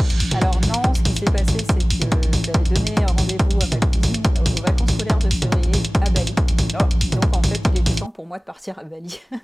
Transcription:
0.10 0.20 A1 medium
0.10 closed hi-hat medium
0.20 0.31 A1 loud
0.20 open hi-hat loud
0.31 closed hi-hat medium
0.31 mid tom medium
0.41 kick loud
0.41 closed hi-hat medium
0.53 0.62 A1 medium
0.53 closed hi-hat medium
0.63 0.74 A1 loud
0.63 mid tom medium
0.63 open hi-hat loud
0.74 closed hi-hat medium
0.84 kick loud
0.84 closed hi-hat medium
0.95 1.05 A1 medium
0.95 closed hi-hat medium
1.05 1.16 A1 loud
1.05 mid tom medium
1.05 open hi-hat loud
1.16 closed hi-hat medium
1.27 kick loud
1.27 closed hi-hat medium
1.38 1.47 A1 medium
1.38 closed hi-hat medium
1.48 1.59 A1 loud
1.48 mid tom medium
1.48 open hi-hat loud
1.59 closed hi-hat medium
1.69 kick loud
1.69 closed hi-hat medium
1.80 1.90 A1 medium
1.80 closed hi-hat medium
1.90 2.01 A1 medium
1.90 open hi-hat loud
2.02 closed hi-hat medium
2.02 mid tom medium
2.12 kick loud
2.12 closed hi-hat medium
2.23 2.32 A1 medium
2.23 closed hi-hat medium
2.33 2.44 A1 loud
2.33 mid tom medium
2.33 open hi-hat loud
2.44 closed hi-hat medium
2.54 kick loud
2.54 closed hi-hat medium
2.65 2.75 A1 medium
2.65 closed hi-hat medium
2.76 2.86 A1 loud
2.76 mid tom medium
2.76 open hi-hat loud
2.87 closed hi-hat medium
2.97 kick loud
2.97 closed hi-hat medium
3.08 3.18 A1 medium
3.08 closed hi-hat medium
3.18 3.29 A1 loud
3.18 mid tom medium
3.18 open hi-hat loud
3.29 closed hi-hat medium
3.39 kick loud
3.39 closed hi-hat medium
3.51 3.60 A1 medium
3.51 closed hi-hat medium
3.61 3.72 A1 loud
3.61 open hi-hat loud
3.72 closed hi-hat medium
3.72 mid tom medium
3.82 kick loud
3.82 closed hi-hat medium
3.93 4.03 A1 medium
3.93 closed hi-hat medium
4.03 4.14 A1 loud
4.03 mid tom medium
4.03 open hi-hat loud
4.14 closed hi-hat medium
4.25 kick loud
4.25 closed hi-hat medium
4.36 4.45 A1 medium
4.36 closed hi-hat medium
4.46 4.57 A1 loud
4.46 mid tom medium
4.46 open hi-hat loud
4.57 closed hi-hat medium
4.67 kick loud
4.67 closed hi-hat medium
4.78 4.88 A1 medium
4.78 closed hi-hat medium
4.88 4.99 A1 loud
4.88 mid tom medium
4.88 open hi-hat loud
4.99 closed hi-hat medium
5.10 kick loud
5.10 closed hi-hat medium
5.21 5.30 A1 medium
5.21 closed hi-hat medium
5.31 5.42 A1 loud
5.31 open hi-hat loud
5.42 closed hi-hat medium
5.42 mid tom medium
5.52 kick loud
5.52 closed hi-hat medium
5.63 5.73 A1 medium
5.63 closed hi-hat medium
5.73 5.84 A1 loud
5.73 mid tom medium
5.73 open hi-hat loud
5.85 closed hi-hat medium
5.95 kick loud
5.95 closed hi-hat medium
6.06 6.15 A1 medium
6.06 closed hi-hat medium
6.16 6.27 A1 loud
6.16 mid tom medium
6.16 open hi-hat loud
6.27 closed hi-hat medium
6.37 kick loud
6.37 closed hi-hat medium
6.48 6.58 A1 medium
6.48 closed hi-hat medium
6.58 6.69 A1 loud
6.58 mid tom medium
6.58 open hi-hat loud
6.70 closed hi-hat medium
6.80 kick loud
6.80 closed hi-hat medium
6.91 7.00 A1 medium
6.91 closed hi-hat medium
7.01 7.12 A1 loud
7.01 open hi-hat loud
7.12 closed hi-hat medium
7.12 mid tom medium
7.22 kick loud
7.22 closed hi-hat medium
7.33 7.43 A1 medium
7.33 closed hi-hat medium
7.44 7.55 A1 loud
7.44 mid tom medium
7.44 open hi-hat loud
7.55 closed hi-hat medium
7.65 kick loud
7.65 closed hi-hat medium
7.76 7.86 A1 medium
7.76 closed hi-hat medium
7.86 7.97 A1 loud
7.86 mid tom medium
7.86 open hi-hat loud
7.97 closed hi-hat medium

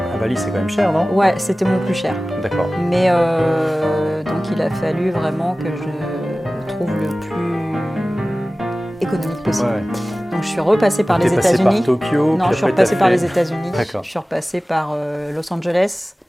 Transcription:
0.00 0.19 F2 medium
0.00 0.13 F3 medium
0.00 0.19 D5 medium
0.14 0.35 G3 medium
0.35 0.63 G2 medium
0.35 0.57 F3 medium
0.35 0.62 D#5 medium
0.57 1.62 G#3 medium
0.78 1.05 G#2 medium
0.78 0.99 F5 medium
0.99 1.21 D5 medium
1.22 1.49 A#2 medium
1.22 1.49 C5 medium
1.65 1.92 B2 medium
1.65 1.92 G3 medium
1.65 1.86 B4 medium
1.87 2.13 C5 medium
2.08 2.35 G2 medium
2.08 2.35 F3 medium
2.30 2.51 D5 medium
2.51 2.78 G2 medium
2.51 3.36 D3 medium
2.51 2.72 B4 medium
2.72 2.99 G4 medium
2.94 3.21 B2 medium
3.16 3.37 B4 medium
3.38 3.66 C3 medium
3.38 3.65 D#3 medium
3.38 3.66 C5 medium
3.82 4.09 G#2 medium
3.82 4.09 F3 medium
3.82 4.09 D5 medium
4.26 4.53 A#2 medium
4.26 4.47 G3 medium
4.26 5.11 D#5 medium
4.48 4.69 G#3 medium
4.70 4.97 C3 medium
4.70 4.91 G3 medium
4.92 5.13 F3 medium
5.14 5.99 C3 medium
5.14 5.41 G3 medium
5.14 5.98 D#5 medium
5.58 5.79 D3 medium
5.80 6.01 D#3 medium
6.01 6.28 D3 medium
6.01 6.64 F3 medium
6.01 6.22 D5 medium
6.23 6.44 C5 medium
6.45 6.71 C3 medium
6.45 6.66 D#5 medium
6.67 6.87 G3 medium
6.67 6.87 D5 medium
6.88 7.71 G#2 medium
6.88 7.14 G#3 medium
6.88 7.09 C5 medium
7.09 7.30 A#4 medium
7.30 7.57 A#3 medium
7.30 7.51 G#4 medium
7.52 7.73 G4 medium
7.73 8.00 A#2 medium
7.73 7.94 C4 medium
7.73 8.57 F4 medium
7.96 8.16 G#3 medium
8.18 8.44 C3 medium
8.18 8.44 G3 medium
8.59 8.86 A#2 medium
8.59 9.43 F3 medium
8.59 8.86 F4 medium
9.04 9.30 D3 medium
9.04 9.24 C4 medium
9.25 9.45 D4 medium
9.46 9.72 C3 medium
9.46 10.29 G#3 medium
9.46 10.08 D#4 medium
9.89 10.15 A#2 medium
10.11 10.31 F4 medium
10.32 10.58 D#3 medium
10.32 11.14 G3 medium
10.32 10.58 G4 medium
10.73 11.00 D3 medium
10.73 11.00 G#4 medium
11.16 11.42 C3 medium
11.16 11.99 D#3 medium
11.16 11.37 A#4 medium
11.38 11.58 G4 medium
11.59 11.86 A#2 medium
11.59 11.85 F4 medium
12.01 12.28 A#2 medium
12.01 13.69 F3 medium
12.01 12.28 G4 medium
12.01 12.84 D#5 medium
12.44 12.71 C3 medium
12.44 12.65 C#4 medium
12.67 12.87 D#4 medium
12.88 13.71 C#3 medium
12.88 13.50 F4 medium
12.88 13.71 C#5 medium
13.52 13.73 G4 medium
13.73 13.83 B2 medium
13.73 13.83 G3 medium
13.73 13.83 A4 medium
13.73 13.83 D5 medium

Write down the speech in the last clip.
Bali, c'est quand même cher, non? Ouais, c'était mon plus cher. D'accord. Mais euh, donc, il a fallu vraiment que je trouve le plus économique possible. Donc, je suis repassée par les États-Unis. par Tokyo Non, je suis repassée par les États-Unis. Je suis repassée par euh, Los Angeles.